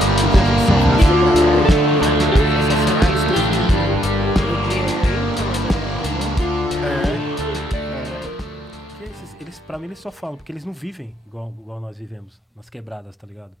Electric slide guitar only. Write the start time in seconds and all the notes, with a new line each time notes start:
0.99 F4
1.65 A4
2.32 A4
3.33 G4
6.39 F4
7.07 A4
7.54 G4
7.73 D5
8.08 C5
8.24 A#4
8.41 A4
9.10 G4
9.53 A4
9.77 A#4
10.27 A4